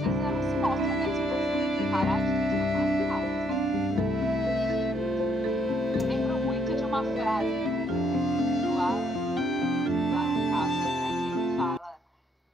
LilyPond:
<<
  \new Staff \with { instrumentName = "Violin" } { \time 4/4 \key a \minor \tempo 4 = 61 c''8. e''16 d''4 e''4. f''8 | e''4 c''2~ c''16 e''16 d''16 e''16 | f''4. g''8 a''2 | }
  \new Staff \with { instrumentName = "Marimba" } { \time 4/4 \key a \minor c'16 g'16 g'16 c'16 e'16 c''16 c'16 c''16 c'16 g'16 e'16 c'16 c''16 r16 c'16 r16 | a'16 e''16 e''16 a'16 c''16 a''16 a'16 a''16 a'16 e''16 c''16 a'16 a''16 r16 a'16 r16 | f'16 c''16 c''16 f'16 a'16 f''16 f'16 f''16 f'16 c''16 a'16 f'16 f''16 r16 f'16 r16 | }
  \new Staff \with { instrumentName = "Cello" } { \time 4/4 \key a \minor e'2 c'8 d'8 e'8 d'8 | e'8 c'8 f'8 e'8 c'4 e'4 | d'4 c'8 d'4. c'8 f'8 | }
  \new Staff \with { instrumentName = "Felt piano" } { \time 4/4 \key a \minor c,16 g,16 c'16 d'16 g'16 c''16 d'16 g,16 c,16 c'16 g,16 d'16 g'16 c''16 d'16 g,16 | c,16 c16 b'16 e'16 a'16 c''16 e'16 c16 c,16 c'16 c16 e'16 a'16 b'16 e'16 c16 | f,16 c16 c'16 f'16 c''16 f'16 c'16 c16 f,16 c'16 c16 f'16 c''16 f'16 c'16 c16 | }
  \new Staff \with { instrumentName = "Viola" } { \time 4/4 \key a \minor d'1 | a1 | c16 f16 a16 c'16 a16 f16 c16 f16 a16 c'16 a16 f16 c16 f16 a16 c'16 | }
>>